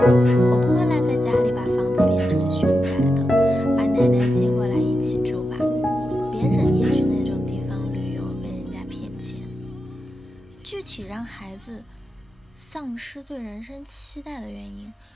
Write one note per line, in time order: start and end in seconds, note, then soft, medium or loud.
0.02 1.95 B2 medium
0.02 1.31 B4 medium
0.37 1.62 F#3 soft
0.67 1.94 D#4 soft
1.33 2.00 B4 medium
1.66 1.98 F#4 soft
1.98 2.61 F#2 soft
1.98 2.66 D#5 medium
2.31 2.63 D#3 soft
2.63 3.94 F#2 soft
2.63 3.31 C#5 medium
2.98 3.96 C#3 soft
3.29 3.97 A#3 soft
3.29 4.00 E5 medium
3.66 3.98 C#4 soft
3.98 6.59 B2 medium
3.98 6.04 B4 medium
4.35 6.04 F#3 soft
4.74 5.58 D#4 soft
5.14 6.10 F#4 soft
5.60 6.60 D#4 soft
5.60 5.82 D#5 soft
5.84 6.59 G#5 soft
6.11 6.61 F#4 soft
6.42 10.77 B1 soft
6.51 10.86 F#2 soft
6.61 10.96 D#3 soft
6.61 10.98 F#4 soft
6.70 11.05 F#3 soft
6.80 11.15 B3 soft
6.90 11.24 C#4 soft